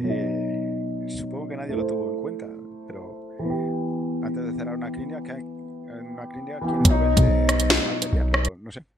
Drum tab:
HH |----------------|----------------|----------------|----------------|
SD |----------------|----------------|----------------|----------------|
BD |----------------|----------------|----------------|----------------|

HH |x--x--xx---x---x|
SD |------r-o-----r-|
BD |o--o------------|